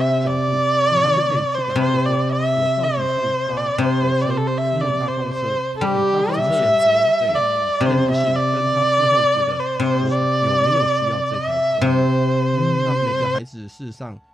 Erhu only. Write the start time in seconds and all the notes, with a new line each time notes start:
0.00 E5
0.26 D5
1.54 C5
1.80 C5
2.06 D5
2.32 E5
2.83 C5
3.57 D5
3.83 C5
4.21 D5
4.30 C5
4.37 A4
4.47 C5
4.58 E5
4.81 D5
5.08 C5
5.33 C5
5.77 A4
5.85 G4
6.36 E5
7.35 D5
7.86 C5
8.11 E5
8.36 D5
9.59 C5
9.85 C5
10.11 D5
11.34 E5
11.86 C5